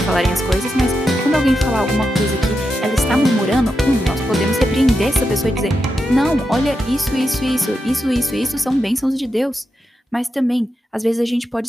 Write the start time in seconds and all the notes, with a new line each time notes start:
Already playing: A1 F3 C4 F4 G4 A4
0.12 closed hi-hat
0.24 G1 A3, kick, closed hi-hat
0.39 A4, closed hi-hat
0.52 G4, muted clean electric guitar stroke, kick, closed hi-hat
0.65 B3, closed hi-hat
0.79 F1 C4 F4 G4 A4, kick, closed hi-hat
0.94 closed hi-hat
1.07 F2 B4, snare, tambourine
1.19 B3, closed hi-hat
1.33 C2 C5, muted clean electric guitar stroke, closed hi-hat
1.47 G1 C4, closed hi-hat
1.61 C2 C3 G3 C4 E4 G4, kick, closed hi-hat
1.75 muted clean electric guitar stroke, closed hi-hat
1.88 C2 B3 C5, closed hi-hat
2.02 G3, closed hi-hat
2.16 D2, snare, tambourine
2.29 closed hi-hat
2.42 C2 A3 B4, kick, closed hi-hat
2.57 closed hi-hat
2.70 C5, closed hi-hat
2.83 B3, closed hi-hat
2.97 D2 C4 E4 A4 D5, muted clean electric guitar stroke, kick, closed hi-hat
3.11 A3, closed hi-hat
3.24 C5, snare, tambourine
3.39 closed hi-hat
3.52 G1 G3, closed hi-hat
3.66 closed hi-hat
3.78 C2 A3 C4 E4 G4 B4, kick, closed hi-hat
3.93 muted clean electric guitar stroke, closed hi-hat
4.06 C2 B3 A4, kick, closed hi-hat
4.20 G3, closed hi-hat
4.33 E2 B4, snare, tambourine
4.48 closed hi-hat
4.61 D2 A3 A4, kick, closed hi-hat
4.75 closed hi-hat
4.89 C2 G4, muted clean electric guitar stroke, kick, closed hi-hat
5.02 B3, closed hi-hat
5.16 C2 C4 E4 G4, kick, closed hi-hat
5.30 C2, closed hi-hat
5.43 G1, high tom
5.57 B3
5.70 D2, muted clean electric guitar stroke, mid tom
5.84 C4, floor tom
5.97 G1 D3 A3 B3 G4 B4 A5, kick, closed hi-hat
6.11 muted clean electric guitar stroke, closed hi-hat
6.25 G1 B3, closed hi-hat
6.39 G3, closed hi-hat
6.52 A1 D4, snare
6.66 closed hi-hat
6.79 G1 A3 G4, kick, closed hi-hat
6.94 closed hi-hat
7.07 D3 A3 B3 C4, kick, closed hi-hat
7.14 D4
7.21 B3, closed hi-hat
7.34 A1, muted clean electric guitar stroke, kick, closed hi-hat
7.48 A3, closed hi-hat
7.61 snare
7.75 closed hi-hat
7.88 D2 G3, closed hi-hat
8.02 closed hi-hat
8.15 G1 D3 A3 B3 D4, kick, closed hi-hat
8.30 muted clean electric guitar stroke, closed hi-hat
8.43 G1 B3, closed hi-hat
8.57 G3, closed hi-hat
8.70 B1, snare
8.84 closed hi-hat
8.98 A1 A3, kick, closed hi-hat
9.12 closed hi-hat
9.24 D3 A3 B3 F4, muted clean electric guitar stroke, kick, closed hi-hat
9.38 B3, closed hi-hat
9.51 G1 D4, kick, closed hi-hat
9.66 closed hi-hat
9.80 G2, snare
9.92 B3, closed hi-hat
10.07 B1, muted clean electric guitar stroke, kick, closed hi-hat
10.20 D2 D4, closed hi-hat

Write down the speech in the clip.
falarem as coisas, mas quando alguém falar alguma coisa que ela está murmurando, um, nós podemos repreender essa pessoa e dizer: não, olha isso, isso, isso, isso, isso, isso são bênçãos de Deus. Mas também, às vezes a gente pode